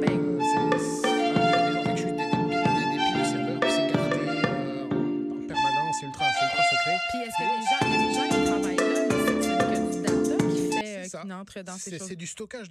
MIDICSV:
0, 0, Header, 1, 5, 480
1, 0, Start_track
1, 0, Key_signature, -1, "minor"
1, 0, Tempo, 645161
1, 54, Time_signature, 4, 2, 24, 8
1, 8042, End_track
2, 0, Start_track
2, 0, Title_t, "Violin section"
2, 0, Program_c, 0, 48
2, 295, Note_on_c, 0, 81, 79
2, 382, Note_off_c, 0, 81, 0
2, 775, Note_on_c, 0, 79, 74
2, 862, Note_off_c, 0, 79, 0
2, 901, Note_on_c, 0, 77, 77
2, 979, Note_off_c, 0, 77, 0
2, 1014, Note_on_c, 0, 77, 105
2, 1360, Note_off_c, 0, 77, 0
2, 1622, Note_on_c, 0, 81, 72
2, 1700, Note_off_c, 0, 81, 0
2, 1862, Note_on_c, 0, 77, 77
2, 1940, Note_off_c, 0, 77, 0
2, 1975, Note_on_c, 0, 81, 112
2, 2062, Note_off_c, 0, 81, 0
2, 2215, Note_on_c, 0, 79, 86
2, 2302, Note_off_c, 0, 79, 0
2, 2341, Note_on_c, 0, 77, 74
2, 2419, Note_off_c, 0, 77, 0
2, 2695, Note_on_c, 0, 76, 75
2, 2782, Note_off_c, 0, 76, 0
2, 2936, Note_on_c, 0, 74, 74
2, 3023, Note_off_c, 0, 74, 0
2, 3176, Note_on_c, 0, 77, 68
2, 3263, Note_off_c, 0, 77, 0
2, 4135, Note_on_c, 0, 81, 81
2, 4222, Note_off_c, 0, 81, 0
2, 4614, Note_on_c, 0, 79, 78
2, 4702, Note_off_c, 0, 79, 0
2, 4741, Note_on_c, 0, 77, 76
2, 4819, Note_off_c, 0, 77, 0
2, 4853, Note_on_c, 0, 77, 102
2, 5199, Note_off_c, 0, 77, 0
2, 5462, Note_on_c, 0, 81, 73
2, 5539, Note_off_c, 0, 81, 0
2, 5700, Note_on_c, 0, 79, 76
2, 5778, Note_off_c, 0, 79, 0
2, 5813, Note_on_c, 0, 81, 113
2, 5901, Note_off_c, 0, 81, 0
2, 6054, Note_on_c, 0, 79, 80
2, 6141, Note_off_c, 0, 79, 0
2, 6181, Note_on_c, 0, 77, 74
2, 6259, Note_off_c, 0, 77, 0
2, 6535, Note_on_c, 0, 76, 72
2, 6622, Note_off_c, 0, 76, 0
2, 6775, Note_on_c, 0, 74, 73
2, 6862, Note_off_c, 0, 74, 0
2, 7016, Note_on_c, 0, 77, 69
2, 7103, Note_off_c, 0, 77, 0
2, 7975, Note_on_c, 0, 81, 80
2, 8042, Note_off_c, 0, 81, 0
2, 8042, End_track
3, 0, Start_track
3, 0, Title_t, "Marimba"
3, 0, Program_c, 1, 12
3, 52, Note_on_c, 1, 58, 93
3, 54, Note_on_c, 1, 62, 84
3, 55, Note_on_c, 1, 65, 81
3, 57, Note_on_c, 1, 69, 106
3, 390, Note_off_c, 1, 58, 0
3, 391, Note_off_c, 1, 62, 0
3, 391, Note_off_c, 1, 65, 0
3, 392, Note_off_c, 1, 69, 0
3, 420, Note_on_c, 1, 58, 76
3, 421, Note_on_c, 1, 62, 69
3, 422, Note_on_c, 1, 65, 67
3, 424, Note_on_c, 1, 69, 84
3, 747, Note_off_c, 1, 58, 0
3, 747, Note_off_c, 1, 62, 0
3, 748, Note_off_c, 1, 65, 0
3, 749, Note_off_c, 1, 69, 0
3, 773, Note_on_c, 1, 58, 73
3, 774, Note_on_c, 1, 62, 72
3, 776, Note_on_c, 1, 65, 68
3, 777, Note_on_c, 1, 69, 82
3, 996, Note_off_c, 1, 58, 0
3, 996, Note_off_c, 1, 62, 0
3, 997, Note_off_c, 1, 65, 0
3, 998, Note_off_c, 1, 69, 0
3, 1012, Note_on_c, 1, 58, 94
3, 1014, Note_on_c, 1, 62, 86
3, 1015, Note_on_c, 1, 65, 87
3, 1017, Note_on_c, 1, 69, 101
3, 1350, Note_off_c, 1, 58, 0
3, 1351, Note_off_c, 1, 62, 0
3, 1352, Note_off_c, 1, 65, 0
3, 1352, Note_off_c, 1, 69, 0
3, 1380, Note_on_c, 1, 58, 72
3, 1382, Note_on_c, 1, 62, 65
3, 1383, Note_on_c, 1, 65, 68
3, 1384, Note_on_c, 1, 69, 81
3, 1707, Note_off_c, 1, 58, 0
3, 1707, Note_off_c, 1, 62, 0
3, 1708, Note_off_c, 1, 65, 0
3, 1709, Note_off_c, 1, 69, 0
3, 1732, Note_on_c, 1, 58, 73
3, 1734, Note_on_c, 1, 62, 70
3, 1735, Note_on_c, 1, 65, 68
3, 1737, Note_on_c, 1, 69, 83
3, 1955, Note_off_c, 1, 58, 0
3, 1956, Note_off_c, 1, 62, 0
3, 1957, Note_off_c, 1, 65, 0
3, 1958, Note_off_c, 1, 69, 0
3, 1972, Note_on_c, 1, 58, 89
3, 1973, Note_on_c, 1, 62, 85
3, 1975, Note_on_c, 1, 65, 85
3, 1977, Note_on_c, 1, 67, 103
3, 2310, Note_off_c, 1, 58, 0
3, 2311, Note_off_c, 1, 62, 0
3, 2311, Note_off_c, 1, 65, 0
3, 2312, Note_off_c, 1, 67, 0
3, 2340, Note_on_c, 1, 58, 76
3, 2341, Note_on_c, 1, 62, 70
3, 2343, Note_on_c, 1, 65, 69
3, 2344, Note_on_c, 1, 67, 88
3, 2666, Note_off_c, 1, 58, 0
3, 2667, Note_off_c, 1, 62, 0
3, 2668, Note_off_c, 1, 65, 0
3, 2669, Note_off_c, 1, 67, 0
3, 2693, Note_on_c, 1, 58, 74
3, 2694, Note_on_c, 1, 62, 68
3, 2695, Note_on_c, 1, 65, 70
3, 2697, Note_on_c, 1, 67, 83
3, 2916, Note_off_c, 1, 58, 0
3, 2916, Note_off_c, 1, 62, 0
3, 2917, Note_off_c, 1, 65, 0
3, 2918, Note_off_c, 1, 67, 0
3, 2933, Note_on_c, 1, 58, 89
3, 2934, Note_on_c, 1, 62, 85
3, 2936, Note_on_c, 1, 65, 89
3, 2937, Note_on_c, 1, 67, 101
3, 3270, Note_off_c, 1, 58, 0
3, 3271, Note_off_c, 1, 62, 0
3, 3272, Note_off_c, 1, 65, 0
3, 3272, Note_off_c, 1, 67, 0
3, 3300, Note_on_c, 1, 58, 72
3, 3301, Note_on_c, 1, 62, 66
3, 3303, Note_on_c, 1, 65, 67
3, 3305, Note_on_c, 1, 67, 81
3, 3627, Note_off_c, 1, 58, 0
3, 3627, Note_off_c, 1, 62, 0
3, 3628, Note_off_c, 1, 65, 0
3, 3629, Note_off_c, 1, 67, 0
3, 3653, Note_on_c, 1, 58, 78
3, 3654, Note_on_c, 1, 62, 68
3, 3656, Note_on_c, 1, 65, 70
3, 3657, Note_on_c, 1, 67, 80
3, 3876, Note_off_c, 1, 58, 0
3, 3876, Note_off_c, 1, 62, 0
3, 3877, Note_off_c, 1, 65, 0
3, 3878, Note_off_c, 1, 67, 0
3, 5813, Note_on_c, 1, 60, 90
3, 5815, Note_on_c, 1, 62, 83
3, 5816, Note_on_c, 1, 65, 85
3, 5817, Note_on_c, 1, 69, 96
3, 6151, Note_off_c, 1, 60, 0
3, 6151, Note_off_c, 1, 62, 0
3, 6152, Note_off_c, 1, 65, 0
3, 6153, Note_off_c, 1, 69, 0
3, 6180, Note_on_c, 1, 60, 72
3, 6182, Note_on_c, 1, 62, 70
3, 6183, Note_on_c, 1, 65, 68
3, 6184, Note_on_c, 1, 69, 80
3, 6507, Note_off_c, 1, 60, 0
3, 6507, Note_off_c, 1, 62, 0
3, 6508, Note_off_c, 1, 65, 0
3, 6509, Note_off_c, 1, 69, 0
3, 6532, Note_on_c, 1, 60, 74
3, 6534, Note_on_c, 1, 62, 68
3, 6535, Note_on_c, 1, 65, 68
3, 6537, Note_on_c, 1, 69, 84
3, 6755, Note_off_c, 1, 60, 0
3, 6756, Note_off_c, 1, 62, 0
3, 6757, Note_off_c, 1, 65, 0
3, 6758, Note_off_c, 1, 69, 0
3, 6772, Note_on_c, 1, 60, 93
3, 6774, Note_on_c, 1, 62, 86
3, 6775, Note_on_c, 1, 65, 82
3, 6777, Note_on_c, 1, 69, 101
3, 7110, Note_off_c, 1, 60, 0
3, 7111, Note_off_c, 1, 62, 0
3, 7111, Note_off_c, 1, 65, 0
3, 7112, Note_off_c, 1, 69, 0
3, 7139, Note_on_c, 1, 60, 72
3, 7141, Note_on_c, 1, 62, 65
3, 7142, Note_on_c, 1, 65, 66
3, 7144, Note_on_c, 1, 69, 76
3, 7466, Note_off_c, 1, 60, 0
3, 7467, Note_off_c, 1, 62, 0
3, 7468, Note_off_c, 1, 65, 0
3, 7468, Note_off_c, 1, 69, 0
3, 7492, Note_on_c, 1, 60, 77
3, 7493, Note_on_c, 1, 62, 68
3, 7495, Note_on_c, 1, 65, 68
3, 7496, Note_on_c, 1, 69, 82
3, 7715, Note_off_c, 1, 60, 0
3, 7716, Note_off_c, 1, 62, 0
3, 7717, Note_off_c, 1, 65, 0
3, 7717, Note_off_c, 1, 69, 0
3, 7731, Note_on_c, 1, 58, 93
3, 7733, Note_on_c, 1, 62, 83
3, 7734, Note_on_c, 1, 65, 84
3, 7736, Note_on_c, 1, 69, 101
3, 8042, Note_off_c, 1, 58, 0
3, 8042, Note_off_c, 1, 62, 0
3, 8042, Note_off_c, 1, 65, 0
3, 8042, Note_off_c, 1, 69, 0
3, 8042, End_track
4, 0, Start_track
4, 0, Title_t, "808-style bass"
4, 0, Program_c, 2, 38
4, 55, Note_on_c, 2, 34, 111
4, 244, Note_off_c, 2, 34, 0
4, 422, Note_on_c, 2, 33, 97
4, 700, Note_off_c, 2, 33, 0
4, 1014, Note_on_c, 2, 34, 99
4, 1303, Note_off_c, 2, 34, 0
4, 1381, Note_on_c, 2, 34, 89
4, 1570, Note_off_c, 2, 34, 0
4, 1734, Note_on_c, 2, 34, 100
4, 1835, Note_off_c, 2, 34, 0
4, 1975, Note_on_c, 2, 31, 109
4, 2164, Note_off_c, 2, 31, 0
4, 2342, Note_on_c, 2, 29, 88
4, 2620, Note_off_c, 2, 29, 0
4, 2934, Note_on_c, 2, 31, 103
4, 3223, Note_off_c, 2, 31, 0
4, 3301, Note_on_c, 2, 31, 94
4, 3490, Note_off_c, 2, 31, 0
4, 3654, Note_on_c, 2, 31, 100
4, 3755, Note_off_c, 2, 31, 0
4, 5814, Note_on_c, 2, 38, 103
4, 6003, Note_off_c, 2, 38, 0
4, 6181, Note_on_c, 2, 36, 92
4, 6459, Note_off_c, 2, 36, 0
4, 6774, Note_on_c, 2, 38, 99
4, 7063, Note_off_c, 2, 38, 0
4, 7141, Note_on_c, 2, 38, 94
4, 7330, Note_off_c, 2, 38, 0
4, 7495, Note_on_c, 2, 38, 102
4, 7595, Note_off_c, 2, 38, 0
4, 7734, Note_on_c, 2, 34, 106
4, 7923, Note_off_c, 2, 34, 0
4, 8042, End_track
5, 0, Start_track
5, 0, Title_t, "Drums"
5, 55, Note_on_c, 9, 36, 119
5, 129, Note_off_c, 9, 36, 0
5, 535, Note_on_c, 9, 37, 96
5, 609, Note_off_c, 9, 37, 0
5, 774, Note_on_c, 9, 37, 87
5, 849, Note_off_c, 9, 37, 0
5, 1014, Note_on_c, 9, 36, 90
5, 1088, Note_off_c, 9, 36, 0
5, 1141, Note_on_c, 9, 37, 89
5, 1215, Note_off_c, 9, 37, 0
5, 1381, Note_on_c, 9, 36, 81
5, 1455, Note_off_c, 9, 36, 0
5, 1734, Note_on_c, 9, 36, 97
5, 1809, Note_off_c, 9, 36, 0
5, 1975, Note_on_c, 9, 36, 123
5, 2049, Note_off_c, 9, 36, 0
5, 2695, Note_on_c, 9, 37, 86
5, 2769, Note_off_c, 9, 37, 0
5, 2934, Note_on_c, 9, 36, 93
5, 3009, Note_off_c, 9, 36, 0
5, 3061, Note_on_c, 9, 37, 89
5, 3136, Note_off_c, 9, 37, 0
5, 3301, Note_on_c, 9, 36, 83
5, 3303, Note_on_c, 9, 37, 91
5, 3376, Note_off_c, 9, 36, 0
5, 3377, Note_off_c, 9, 37, 0
5, 5814, Note_on_c, 9, 82, 76
5, 5815, Note_on_c, 9, 36, 121
5, 5889, Note_off_c, 9, 36, 0
5, 5889, Note_off_c, 9, 82, 0
5, 5942, Note_on_c, 9, 82, 58
5, 6017, Note_off_c, 9, 82, 0
5, 6054, Note_on_c, 9, 42, 76
5, 6054, Note_on_c, 9, 82, 54
5, 6129, Note_off_c, 9, 42, 0
5, 6129, Note_off_c, 9, 82, 0
5, 6182, Note_on_c, 9, 82, 82
5, 6257, Note_off_c, 9, 82, 0
5, 6294, Note_on_c, 9, 82, 73
5, 6369, Note_off_c, 9, 82, 0
5, 6420, Note_on_c, 9, 82, 55
5, 6494, Note_off_c, 9, 82, 0
5, 6535, Note_on_c, 9, 37, 86
5, 6535, Note_on_c, 9, 42, 70
5, 6535, Note_on_c, 9, 82, 50
5, 6609, Note_off_c, 9, 37, 0
5, 6609, Note_off_c, 9, 42, 0
5, 6609, Note_off_c, 9, 82, 0
5, 6662, Note_on_c, 9, 82, 80
5, 6737, Note_off_c, 9, 82, 0
5, 6773, Note_on_c, 9, 82, 70
5, 6774, Note_on_c, 9, 36, 94
5, 6848, Note_off_c, 9, 36, 0
5, 6848, Note_off_c, 9, 82, 0
5, 6901, Note_on_c, 9, 37, 89
5, 6902, Note_on_c, 9, 82, 51
5, 6976, Note_off_c, 9, 37, 0
5, 6976, Note_off_c, 9, 82, 0
5, 7015, Note_on_c, 9, 42, 87
5, 7015, Note_on_c, 9, 82, 62
5, 7090, Note_off_c, 9, 42, 0
5, 7090, Note_off_c, 9, 82, 0
5, 7141, Note_on_c, 9, 36, 87
5, 7143, Note_on_c, 9, 37, 91
5, 7144, Note_on_c, 9, 82, 80
5, 7215, Note_off_c, 9, 36, 0
5, 7217, Note_off_c, 9, 37, 0
5, 7219, Note_off_c, 9, 82, 0
5, 7255, Note_on_c, 9, 82, 66
5, 7329, Note_off_c, 9, 82, 0
5, 7382, Note_on_c, 9, 82, 61
5, 7456, Note_off_c, 9, 82, 0
5, 7495, Note_on_c, 9, 42, 74
5, 7495, Note_on_c, 9, 82, 50
5, 7569, Note_off_c, 9, 42, 0
5, 7569, Note_off_c, 9, 82, 0
5, 7623, Note_on_c, 9, 82, 79
5, 7697, Note_off_c, 9, 82, 0
5, 7734, Note_on_c, 9, 82, 73
5, 7735, Note_on_c, 9, 36, 114
5, 7809, Note_off_c, 9, 36, 0
5, 7809, Note_off_c, 9, 82, 0
5, 7863, Note_on_c, 9, 82, 58
5, 7937, Note_off_c, 9, 82, 0
5, 7975, Note_on_c, 9, 42, 75
5, 7975, Note_on_c, 9, 82, 55
5, 8042, Note_off_c, 9, 42, 0
5, 8042, Note_off_c, 9, 82, 0
5, 8042, End_track
0, 0, End_of_file